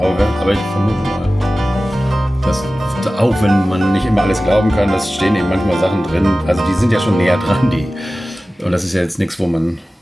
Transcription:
Already playing: upright bass D2, nylon-string guitar D3
0.03 nylon-string guitar F3 B3 D4, cavaquinho G4 B4 D5
0.18 upright bass D2, cavaquinho F4 G4 B4 D5
0.36 cavaquinho G4 B4 D5
0.54 upright bass G2, nylon-string guitar G2 F3 B3 D4, cavaquinho F4 G4 B4 D5
0.88 upright bass F1, nylon-string guitar F3 B3 D4, cavaquinho F4 G4 B4 D5
1.05 cavaquinho F4 G4 B4 D5
1.24 upright bass G1, nylon-string guitar D3
1.41 nylon-string guitar F3 B3 D4, cavaquinho G4 B4 D5
1.56 upright bass B1, cavaquinho F4 G4 B4 D5
1.73 nylon-string guitar G3 A#3 D#4, cavaquinho G4 B4 D5
1.92 upright bass C2, nylon-string guitar C3, cavaquinho D#4 A#4 C5 D#5
2.11 cavaquinho A#4 C5 D#5
2.27 muted cavaquinho stroke
2.42 nylon-string guitar G3 A#3 D#4, cavaquinho A#4 C5 D#5
2.62 upright bass C2, nylon-string guitar G2, cavaquinho D#4 A#4 C5 D#5
2.80 cavaquinho A#4 C5 D#5
2.95 nylon-string guitar G3 A#3 D#4, cavaquinho D#4 A#4 C5 D#5
3.31 upright bass D2, nylon-string guitar D3 A3 C4 F#4, cavaquinho D4 C5 D5 F#5
3.48 cavaquinho C5 D5 F#5
3.64 nylon-string guitar A3 C4 F#4, muted cavaquinho stroke
3.81 cavaquinho C5 D5 F#5
4.00 upright bass A1, nylon-string guitar A2
4.18 nylon-string guitar A3 C4 F#4, cavaquinho C5 D5 F#5
4.35 nylon-string guitar A3 C4 F#4, cavaquinho D4 C5 D5 F#5
4.51 cavaquinho C5 D5 F#5
4.70 upright bass D2, nylon-string guitar D3 G3 C4 F4, cavaquinho D4 G4 C5 F5
4.88 cavaquinho G4 C5 F5
5.03 muted cavaquinho stroke
5.18 nylon-string guitar G3 C4 F4, cavaquinho G4 C5 F5
5.38 upright bass D2, nylon-string guitar D3, cavaquinho D4 G4 C5 F5
5.55 nylon-string guitar G3 C4, cavaquinho G4 C5 F5
5.60 nylon-string guitar F4
5.72 nylon-string guitar G3 C4 F4, cavaquinho D4 G4 C5 F5
6.07 upright bass D#2, nylon-string guitar D#3 A#3 C4 G4, cavaquinho D#4 A#4 C5 D#5
6.24 cavaquinho A#4 C5 D#5
6.40 nylon-string guitar A#3 C4 G4, muted cavaquinho stroke
6.57 cavaquinho A#4 C5 D#5
6.78 upright bass G2, nylon-string guitar D#3
6.94 nylon-string guitar A#3 C4 G4, cavaquinho A#4 C5 D#5
7.10 nylon-string guitar A#3 C4 G4, cavaquinho D#4 A#4 C5 D#5
7.27 cavaquinho A#4 C5 D#5
7.45 upright bass C2, nylon-string guitar C3 A#3 D#4 G4, cavaquinho D#4 A#4 C5 D#5

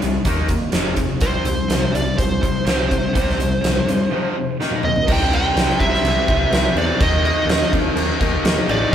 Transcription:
0.02 picked electric bass C2, overdriven electric guitar C3 G3, closed hi-hat
0.25 picked electric bass D#2, overdriven electric guitar D#3 A#3 D#4, kick, closed hi-hat
0.49 overdriven electric guitar D#3 A#3, kick, closed hi-hat
0.72 picked electric bass F1, overdriven electric guitar F2 C3 F3, snare, closed hi-hat
0.96 overdriven electric guitar F2 C3, kick, closed hi-hat
1.21 picked electric bass C2, overdriven electric guitar C3 G3 C4, lead electric guitar C5, kick, closed hi-hat
1.45 picked electric bass C2, overdriven electric guitar C3 G3, closed hi-hat
1.69 picked electric bass C2, overdriven electric guitar C3 G3, snare, closed hi-hat
1.94 picked electric bass C2, overdriven electric guitar C3 G3, lead electric guitar D5, closed hi-hat
2.16 picked electric bass C2, distorted electric guitar C3, lead electric guitar C5, kick, closed hi-hat
2.20 overdriven electric guitar C3 G3
2.43 overdriven electric guitar C3 G3, kick, closed hi-hat
2.67 picked electric bass C2, overdriven electric guitar C3 G3 C4, snare, closed hi-hat
2.88 distorted electric guitar C3, kick, closed hi-hat
2.92 overdriven electric guitar C3 G3
3.15 picked electric bass C2, overdriven electric guitar C3 G3 C4, kick, closed hi-hat
3.29 snare
3.39 picked electric bass C2, overdriven electric guitar C3 G3, closed hi-hat
3.61 picked electric bass C2, distorted electric guitar C3 G3, snare, closed hi-hat
3.65 overdriven electric guitar C3 G3
3.86 picked electric bass G2, overdriven electric guitar C3 G3, closed hi-hat
4.12 overdriven electric guitar F2 C3 F3
4.37 overdriven electric guitar F2 C3
4.60 overdriven electric guitar D#3 A#3 D#4, snare
4.71 high tom
4.83 overdriven electric guitar D#3 A#3, lead electric guitar D#5, mid tom
4.96 floor tom
5.07 picked electric bass C2, overdriven electric guitar C3 G3, kick, crash
5.12 overdriven electric guitar C4, lead electric guitar G5
5.33 lead electric guitar G5, crash
5.55 picked electric bass C2, snare, crash
5.70 snare
5.79 picked electric bass C2, lead electric guitar E5, kick, crash
5.94 snare
6.03 picked electric bass C2, crash
6.28 picked electric bass C2, overdriven electric guitar G3 C4, kick, crash
6.32 overdriven electric guitar C3
6.51 picked electric bass C2, overdriven electric guitar C3, snare, crash
6.55 overdriven electric guitar G3 C4
6.75 picked electric bass E2, distorted electric guitar G3 C4, lead electric guitar D5, crash
6.79 distorted electric guitar C3
7.00 picked electric bass D#2, overdriven electric guitar D#3 A#3, lead electric guitar D#5, kick, crash
7.05 overdriven electric guitar D#4
7.25 lead electric guitar D#5, crash
7.46 picked electric bass D#2, crash
7.50 snare
7.62 snare
7.73 picked electric bass D#2, kick, crash
7.96 picked electric bass D#2, crash
8.20 picked electric bass D#2, overdriven electric guitar A#3 D#4, kick, crash
8.24 overdriven electric guitar D#3
8.44 picked electric bass D#2, overdriven electric guitar D#3 A#3 D#4, snare, crash
8.68 picked electric bass A1, distorted electric guitar D#3 A#3 D#4, lead electric guitar D5, crash
8.91 overdriven electric guitar A#2

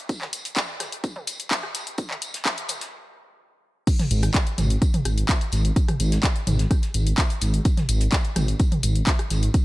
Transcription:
0.09 kick, closed hi-hat, tambourine
0.22 snare, clap, mid tom
0.33 closed hi-hat, tambourine
0.45 closed hi-hat
0.56 kick, snare, clap, closed hi-hat, tambourine
0.80 cross-stick, snare, closed hi-hat, mid tom, tambourine
0.92 closed hi-hat
1.04 kick, closed hi-hat, tambourine
1.16 mid tom
1.27 closed hi-hat, tambourine
1.40 closed hi-hat
1.51 kick, snare, clap, closed hi-hat, tambourine
1.63 cross-stick
1.75 snare, closed hi-hat, tambourine
1.87 closed hi-hat
1.98 kick, closed hi-hat, tambourine
2.11 clap, mid tom
2.22 closed hi-hat, tambourine
2.34 snare, closed hi-hat
2.45 kick, cross-stick, snare, clap, closed hi-hat, tambourine
2.58 closed hi-hat
2.69 closed hi-hat, mid tom, tambourine
2.80 snare, closed hi-hat
3.87 kick, closed hi-hat, crash, tambourine
3.99 snare, closed hi-hat, mid tom
4.11 detuned saw bass G#1, closed hi-hat, tambourine
4.23 cross-stick, closed hi-hat
4.34 kick, snare, clap, closed hi-hat, tambourine
4.47 closed hi-hat
4.58 detuned saw bass G#1, snare, closed hi-hat, mid tom, tambourine
4.70 closed hi-hat
4.82 kick, closed hi-hat, tambourine
4.94 closed hi-hat, mid tom
5.05 detuned saw bass G#1, cross-stick, closed hi-hat, tambourine
5.18 closed hi-hat
5.29 kick, snare, clap, closed hi-hat, tambourine
5.41 closed hi-hat
5.52 detuned saw bass G#1, snare, closed hi-hat, tambourine
5.65 closed hi-hat
5.76 kick, closed hi-hat, tambourine
5.88 cross-stick, closed hi-hat, mid tom
6.00 detuned saw bass G#1, closed hi-hat, tambourine
6.12 snare, closed hi-hat
6.23 kick, snare, clap, closed hi-hat, tambourine
6.36 closed hi-hat
6.47 detuned saw bass G#1, closed hi-hat, mid tom, tambourine
6.59 snare, closed hi-hat
6.71 kick, cross-stick, closed hi-hat, tambourine
6.82 snare, closed hi-hat
6.94 detuned saw bass G#1, closed hi-hat, tambourine
7.07 closed hi-hat
7.18 kick, snare, clap, closed hi-hat, tambourine
7.30 closed hi-hat
7.41 detuned saw bass G#1, snare, closed hi-hat, tambourine
7.54 closed hi-hat
7.65 kick, closed hi-hat, tambourine
7.77 snare, closed hi-hat, mid tom
7.89 detuned saw bass G#1, closed hi-hat, tambourine
8.01 closed hi-hat
8.12 kick, snare, clap, closed hi-hat, tambourine
8.25 closed hi-hat
8.36 detuned saw bass G#1, cross-stick, snare, closed hi-hat, mid tom, tambourine
8.48 closed hi-hat
8.59 kick, closed hi-hat, tambourine
8.72 closed hi-hat, mid tom
8.83 detuned saw bass G#1, closed hi-hat, tambourine
8.95 closed hi-hat
9.07 kick, snare, clap, closed hi-hat, tambourine
9.19 cross-stick, closed hi-hat
9.30 detuned saw bass G#1, snare, closed hi-hat, tambourine
9.43 closed hi-hat
9.54 kick, closed hi-hat, tambourine

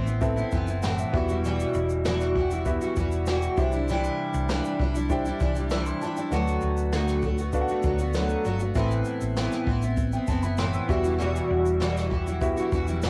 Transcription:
Already playing: fingered electric bass A1, grand piano C4 E4 A4 B4 E5
0.05 steel-string acoustic guitar B3 C4 E4, shaker
0.21 grand piano C4 E4 A4 B4 E5, kick, shaker
0.36 steel-string acoustic guitar B3 C4 E4, shaker
0.52 fingered electric bass F#1, steel-string acoustic guitar E3 B3 C4 E4, grand piano E5, kick, shaker
0.67 steel-string acoustic guitar B3 C4 E4, shaker
0.83 steel-string acoustic guitar A2 E3 B3 C4 E4, grand piano F#5, snare, shaker
0.98 grand piano E5, shaker
1.12 fingered electric bass E1, steel-string acoustic guitar E3 G3 E4, grand piano B3 E4 F#4 G4 E5, kick
1.17 steel-string acoustic guitar F#4
1.29 steel-string acoustic guitar E3 G3 E4 F#4, shaker
1.44 steel-string acoustic guitar E2 B2 E3 G3 E4 F#4, shaker
1.60 shaker
1.74 fingered electric bass E1, shaker
1.89 shaker
2.05 steel-string acoustic guitar E2 B2 E3 G3 E4 F#4, snare, shaker
2.21 snare, shaker
2.36 steel-string acoustic guitar E3 G3 E4 F#4, kick
2.51 steel-string acoustic guitar E3 G3 E4 F#4, shaker
2.65 grand piano B3 E4 F#4 G4 E5, kick, shaker
2.81 steel-string acoustic guitar E3 G3 E4 F#4, shaker
2.96 fingered electric bass E1, steel-string acoustic guitar E3 G3 E4 F#4, kick, shaker
3.11 shaker
3.26 steel-string acoustic guitar E2 B2 E3 G3 E4 F#4, snare, shaker
3.42 shaker
3.57 fingered electric bass C2, steel-string acoustic guitar E3 G3 D4 E4, grand piano D4 E4 G4 C5 E5, kick, shaker
3.72 steel-string acoustic guitar D4 E4, shaker
3.76 steel-string acoustic guitar G3
3.88 steel-string acoustic guitar C3 E3 G3 D4 E4, shaker
4.04 shaker
4.34 fingered electric bass C2, shaker
4.49 steel-string acoustic guitar C3 E3 G3 D4 E4, snare, shaker
4.65 shaker
4.79 fingered electric bass C2, steel-string acoustic guitar E3 G3 D4 E4, kick
4.94 steel-string acoustic guitar G3 D4 E4, shaker
5.10 grand piano D4 E4 G4 C5 G5, kick, shaker
5.25 steel-string acoustic guitar G3 D4 E4, shaker
5.40 fingered electric bass C2, steel-string acoustic guitar E3 G3 D4 E4, kick, shaker
5.55 steel-string acoustic guitar G3 D4 E4, shaker
5.70 steel-string acoustic guitar C3 E3 G3 D4 E4, grand piano E6, snare, shaker
5.86 grand piano C6, shaker
6.01 steel-string acoustic guitar E3 G3 D4 E4, grand piano A5, shaker
6.17 steel-string acoustic guitar G3 D4 E4, grand piano G5, shaker
6.31 fingered electric bass D2, steel-string acoustic guitar D3 F#3 A3 B3 F#4, grand piano D4 F#4 A4 B4 F#5, shaker
6.48 shaker
6.61 fingered electric bass D2, shaker
6.77 shaker
6.93 steel-string acoustic guitar D3 F#3 A3 B3 F#4, snare, shaker
7.08 snare, shaker
7.22 steel-string acoustic guitar F#3 A3 B3 F#4, kick, shaker
7.38 steel-string acoustic guitar A3 B3 F#4, shaker
7.53 grand piano D4 F#4 A4 B4 F5, kick, shaker
7.61 grand piano F#5
7.68 steel-string acoustic guitar A3 B3 F#4, shaker
7.83 fingered electric bass D2, steel-string acoustic guitar F#3 A3 B3, kick, shaker
7.87 steel-string acoustic guitar F#4
7.99 steel-string acoustic guitar A3 B3 F#4, shaker
8.13 steel-string acoustic guitar D3 F#3 A3 B3 F#4, snare, shaker
8.29 shaker
8.45 fingered electric bass G1, steel-string acoustic guitar F#3 A3 B3 F#4, shaker
8.60 steel-string acoustic guitar A3 B3 F#4, shaker
8.74 fingered electric bass A1, steel-string acoustic guitar A2 E3 B3 C4 E4, grand piano C4 E4 A4 B4 E5, kick, shaker
8.91 shaker
9.04 shaker
9.21 fingered electric bass A1, shaker
9.37 steel-string acoustic guitar A2 E3 B3 C4 E4, snare, shaker
9.52 snare, shaker
9.67 fingered electric bass A1, steel-string acoustic guitar E3 B3 C4 E4, kick
9.82 steel-string acoustic guitar B3 C4 E4, shaker
9.97 kick, shaker
10.12 steel-string acoustic guitar B3 C4 E4, grand piano G5, shaker
10.27 fingered electric bass F#1, steel-string acoustic guitar E3 B3 C4 E4, grand piano A5, kick, shaker
10.43 steel-string acoustic guitar B3 C4 E4, grand piano B5, shaker
10.57 steel-string acoustic guitar A2 E3 B3 C4 E4, grand piano C6, snare, shaker
10.74 grand piano E6, shaker
10.88 fingered electric bass E1, steel-string acoustic guitar E3 G3 E4 F#4, grand piano B3 E4 F#4 G4 E5, kick, shaker
11.04 steel-string acoustic guitar E3 G3 E4 F#4, shaker
11.19 steel-string acoustic guitar E2 B2 E3 G3 E4 F#4, shaker
11.36 shaker
11.50 fingered electric bass E1
11.66 shaker
11.80 steel-string acoustic guitar E2 B2 E3 G3 E4 F#4, snare, shaker
11.97 snare, shaker
12.10 steel-string acoustic guitar E3 G3 E4 F#4, kick
12.26 steel-string acoustic guitar E3 G3 E4 F#4, shaker
12.41 grand piano B3 E4 F#4 G4 E5, kick, shaker
12.57 steel-string acoustic guitar E3 G3 E4 F#4, shaker
12.72 fingered electric bass E1, steel-string acoustic guitar E3 G3 E4 F#4, kick, shaker
12.87 steel-string acoustic guitar E3 G3 E4 F#4, shaker
13.02 steel-string acoustic guitar E2 B2 E3 G3 E4 F#4, snare, shaker

